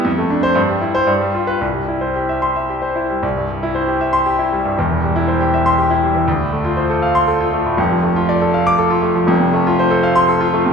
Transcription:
\new Staff \with { instrumentName = "Grand piano" } { \time 3/4 \key c \major \tempo 4 = 118 << { r8. c''16 r8. c''16 r8. b'16 | r4. c'''8 r4 | r4. r16 c'''8 r8. | r4. r16 c'''8 r8. |
r4. r16 c'''8 r8. | r4. r16 d'''8 r8. | \key f \lydian r4. r16 c'''8 r8. | } \\ { f,16 a16 d'8 g,16 g16 e'8 g,16 g16 f'8 | c,16 g16 e'16 c''16 g'16 e''8 e''16 g'16 c''16 e'16 g16 | c,16 g,16 g16 e'16 c''16 g'16 e''8 g'16 e'16 g16 g,16 | <e,, e,>16 e16 g16 e'16 c''16 g'16 e''8 g'16 e'16 g16 e16 |
d,16 a,16 a16 f'16 c''16 a'16 f''8 a'16 f'16 a16 a,16 | <f,, f,>16 f16 a16 f'16 d''16 a'16 f''8 a'16 f'16 a16 f16 | <f,, f,>16 c16 a16 f'16 c''16 a'16 f''8 a'16 f'16 a16 c16 | } >> }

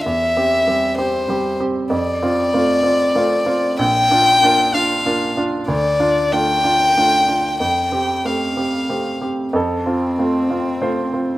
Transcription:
<<
  \new Staff \with { instrumentName = "Violin" } { \time 3/4 \key f \major \tempo 4 = 95 e''4. c''4 r8 | d''2. | g''4. f''4 r8 | d''4 g''2 |
g''4 f''4. r8 | c'2. | }
  \new Staff \with { instrumentName = "Upright piano" } { \time 3/4 \key f \major << { r2. | r2. | r2. | r2. |
r2. | a'2 c''4 | } \\ { e,8 <c' g'>8 <g c' g'>8 <c' g'>8 <g c' g'>8 <c' g'>8 | f,8 <c' f'>8 <a c' f'>8 <c' f'>8 <a c' f'>8 <c' f'>8 | bes,,8 <d' f'>8 <bes d' f'>8 <d' f'>8 <bes d' f'>8 <d' f'>8 | d,8 <d' f'>8 <a d' f'>8 <d' f'>8 <a d' f'>8 <d' f'>8 |
f,8 <c' g'>8 <a c' g'>8 <c' g'>8 <a c' g'>8 <c' g'>8 | f,8 <c' f'>8 <a c' f'>8 <c' f'>8 <a c' f'>8 <c' f'>8 | } >> }
>>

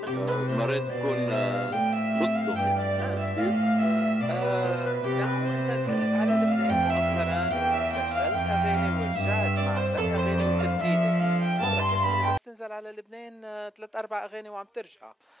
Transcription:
<<
  \new Staff \with { instrumentName = "Recorder" } { \time 3/4 \key c \major \tempo 4 = 73 g'16 b'16 c''8 d''8 e''16 f''16 g''16 e''8 f''16 | g''16 d''8 e''16 f''8 e''8 d''16 b'16 c''16 b'16 | g'16 b'16 c''8 d''8 e''16 f''16 g''16 e''8 f''16 | g''16 e''16 g''16 f''16 g''8 f''8 e''8 d''16 c''16 |
a'16 c''16 d''16 f''16 e''8 f''16 g''16 a''16 c'''16 b''16 g''16 | }
  \new Staff \with { instrumentName = "Violin" } { \time 3/4 \key c \major g'16 b'16 c''8 d''8 e''16 f''16 g''16 e''8 f''16 | g''16 d''8 e''16 f''8 e''8 d''16 b'16 c''16 b'16 | g'16 b'16 c''8 d''8 e''16 f''16 g''16 e''8 f''16 | g''16 e''16 g''16 f''16 g''8 f''8 e''8 d''16 c''16 |
a'16 c''16 d''16 f''16 e''8 f''16 g''16 a''16 c'''16 b''16 g''16 | }
  \new Staff \with { instrumentName = "Harpsichord" } { \time 3/4 \key c \major r8 <c' e' g'>4 <c' e' g'>4 <c' e' g'>8 | r8 <b f' g'>4 <b f' g'>4 <b f' g'>8 | r8 <c' e' g'>4 <c' e' g'>4 <c' e' g'>8 | r8 <c' e' c''>4 <c' e' c''>4 <c' e' c''>8 |
r8 <c' d' a'>4 <c' d' a'>8 r8 <b d' g'>8 | }
  \new Staff \with { instrumentName = "Harpsichord" } { \clef bass \time 3/4 \key c \major c4 b,4 a,4 | g,4 a,4 b,4 | c4 a,4 f,4 | e,4 f,4 g,4 |
f,4 f4 g,4 | }
  \new Staff \with { instrumentName = "Cello" } { \clef bass \time 3/4 \key c \major c4 b,4 a,4 | g,4 a,4 b,4 | c4 a,4 f,4 | e,4 f,4 g,4 |
f,4 f4 g,4 | }
>>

